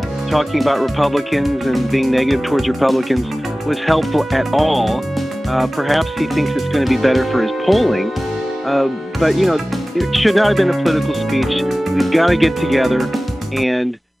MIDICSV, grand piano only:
0, 0, Header, 1, 2, 480
1, 0, Start_track
1, 0, Key_signature, 4, "minor"
1, 0, Tempo, 569801
1, 26, Time_signature, 4, 2, 24, 8
1, 11484, End_track
2, 0, Start_track
2, 0, Title_t, "Grand piano"
2, 0, Program_c, 0, 0
2, 0, Control_c, 0, 64, 127
2, 0, Note_on_c, 0, 76, 57
2, 12, Note_on_c, 0, 61, 63
2, 19, Note_on_c, 0, 64, 51
2, 26, Note_on_c, 0, 68, 58
2, 34, Note_on_c, 0, 70, 52
2, 38, Control_c, 0, 64, 0
2, 87, Note_on_c, 0, 71, 66
2, 89, Note_off_c, 0, 70, 0
2, 143, Note_off_c, 0, 76, 0
2, 170, Control_c, 0, 64, 127
2, 1904, Note_off_c, 0, 61, 0
2, 1908, Note_off_c, 0, 64, 0
2, 1911, Note_off_c, 0, 68, 0
2, 1934, Note_on_c, 0, 62, 58
2, 1938, Note_on_c, 0, 66, 57
2, 1940, Note_off_c, 0, 71, 0
2, 1946, Note_on_c, 0, 67, 60
2, 1953, Note_on_c, 0, 71, 68
2, 1955, Control_c, 0, 64, 0
2, 2080, Control_c, 0, 64, 127
2, 2880, Note_off_c, 0, 62, 0
2, 2882, Note_off_c, 0, 66, 0
2, 2886, Note_off_c, 0, 67, 0
2, 2890, Note_off_c, 0, 71, 0
2, 2892, Note_on_c, 0, 61, 69
2, 2899, Note_on_c, 0, 64, 67
2, 2907, Note_on_c, 0, 67, 62
2, 2913, Note_on_c, 0, 71, 72
2, 2915, Control_c, 0, 64, 0
2, 3046, Control_c, 0, 64, 127
2, 3840, Note_off_c, 0, 61, 0
2, 3843, Note_off_c, 0, 64, 0
2, 3847, Note_off_c, 0, 67, 0
2, 3850, Note_off_c, 0, 71, 0
2, 3852, Note_on_c, 0, 61, 63
2, 3859, Note_on_c, 0, 63, 59
2, 3869, Note_on_c, 0, 66, 55
2, 3875, Note_on_c, 0, 68, 71
2, 3877, Control_c, 0, 64, 0
2, 4028, Control_c, 0, 64, 127
2, 5746, Note_off_c, 0, 61, 0
2, 5749, Note_off_c, 0, 63, 0
2, 5754, Note_off_c, 0, 66, 0
2, 5757, Note_off_c, 0, 68, 0
2, 5772, Note_on_c, 0, 60, 95
2, 5780, Note_on_c, 0, 63, 101
2, 5786, Note_on_c, 0, 66, 96
2, 5794, Note_on_c, 0, 69, 94
2, 5798, Control_c, 0, 64, 0
2, 5934, Control_c, 0, 64, 127
2, 5945, Note_off_c, 0, 60, 0
2, 5949, Note_off_c, 0, 63, 0
2, 5952, Note_off_c, 0, 66, 0
2, 5957, Note_off_c, 0, 69, 0
2, 6012, Note_on_c, 0, 60, 94
2, 6019, Note_on_c, 0, 63, 97
2, 6025, Note_on_c, 0, 66, 102
2, 6032, Note_on_c, 0, 69, 92
2, 6185, Note_off_c, 0, 60, 0
2, 6189, Note_off_c, 0, 63, 0
2, 6192, Note_off_c, 0, 66, 0
2, 6196, Note_off_c, 0, 69, 0
2, 6492, Note_on_c, 0, 60, 95
2, 6498, Note_on_c, 0, 63, 97
2, 6507, Note_on_c, 0, 66, 104
2, 6513, Note_on_c, 0, 69, 98
2, 6665, Note_off_c, 0, 60, 0
2, 6668, Note_off_c, 0, 63, 0
2, 6673, Note_off_c, 0, 66, 0
2, 6677, Note_off_c, 0, 69, 0
2, 6866, Note_on_c, 0, 60, 96
2, 6874, Note_on_c, 0, 63, 94
2, 6881, Note_on_c, 0, 66, 98
2, 6887, Note_on_c, 0, 69, 90
2, 7030, Note_off_c, 0, 60, 0
2, 7035, Note_off_c, 0, 63, 0
2, 7039, Note_off_c, 0, 66, 0
2, 7042, Note_off_c, 0, 69, 0
2, 7697, Note_on_c, 0, 59, 70
2, 7705, Note_on_c, 0, 63, 71
2, 7710, Note_on_c, 0, 64, 72
2, 7716, Control_c, 0, 64, 0
2, 7716, Note_on_c, 0, 68, 85
2, 7884, Control_c, 0, 64, 127
2, 9347, Note_off_c, 0, 59, 0
2, 9350, Note_off_c, 0, 63, 0
2, 9353, Note_off_c, 0, 64, 0
2, 9356, Note_off_c, 0, 68, 0
2, 9375, Note_on_c, 0, 59, 51
2, 9378, Note_on_c, 0, 63, 51
2, 9381, Note_on_c, 0, 64, 47
2, 9386, Note_on_c, 0, 68, 57
2, 9617, Note_on_c, 0, 61, 64
2, 9619, Note_off_c, 0, 59, 0
2, 9621, Note_off_c, 0, 63, 0
2, 9622, Note_off_c, 0, 64, 0
2, 9622, Note_on_c, 0, 62, 62
2, 9625, Note_off_c, 0, 68, 0
2, 9628, Note_on_c, 0, 66, 63
2, 9635, Control_c, 0, 64, 0
2, 9636, Note_on_c, 0, 69, 72
2, 9784, Control_c, 0, 64, 127
2, 10560, Note_off_c, 0, 61, 0
2, 10563, Note_off_c, 0, 62, 0
2, 10565, Note_off_c, 0, 66, 0
2, 10569, Note_off_c, 0, 69, 0
2, 10575, Note_on_c, 0, 59, 68
2, 10581, Note_on_c, 0, 62, 63
2, 10587, Note_on_c, 0, 66, 57
2, 10593, Control_c, 0, 64, 0
2, 10593, Note_on_c, 0, 68, 72
2, 10742, Control_c, 0, 64, 127
2, 11484, Note_off_c, 0, 59, 0
2, 11484, Note_off_c, 0, 62, 0
2, 11484, Note_off_c, 0, 66, 0
2, 11484, Note_off_c, 0, 68, 0
2, 11484, End_track
0, 0, End_of_file